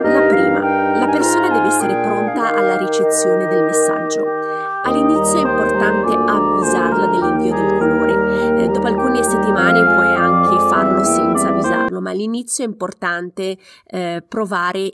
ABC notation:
X:1
M:4/4
L:1/16
Q:1/4=102
K:Eb
V:1 name="Flute"
e2 f2 g3 a b2 a2 g3 f | f3 z e8- e2 z2 | g2 b2 g2 b2 a2 b2 a2 b2 | g2 b2 g2 b2 g2 b2 g2 b2 |
f2 a2 f2 a2 =e2 g2 e2 g2 |]
V:2 name="Oboe"
B4 B4 F4 A4 | G4 G8 G4 | e4 c4 d4 c2 B2 | G2 A2 B6 z2 G4 |
f4 d4 =e4 d2 c2 |]
V:3 name="Clarinet"
E4 E4 E4 D4 | E4 E8- E2 z2 | E2 G2 E2 G2 F2 D2 F2 D2 | E2 G2 E2 G2 E2 G2 E2 G2 |
C2 F2 C2 F2 C2 =E2 C2 E2 |]
V:4 name="French horn"
G4 E4 F2 z2 D4 | B12- B2 z2 | B,2 G,2 B,2 G,2 B,2 A,2 B,2 A,2 | B,2 G,2 B,2 G,2 B,2 G,2 B,2 G,2 |
F,2 A,2 F,2 A,2 G,2 B,2 G,2 B,2 |]
V:5 name="Bassoon" clef=bass
G,,8 A,,4 B,,4 | E,12- E,2 z2 | E,,8 D,,8 | E,,16 |
F,,8 =E,,6 z2 |]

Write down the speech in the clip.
La prima, la persona deve essere pronta alla ricezione del messaggio. All'inizio è importante avvisarla dell'invio del colore. Eh, dopo alcune settimane puoi anche farlo senza avvisarlo, ma all'inizio è importante eh, provare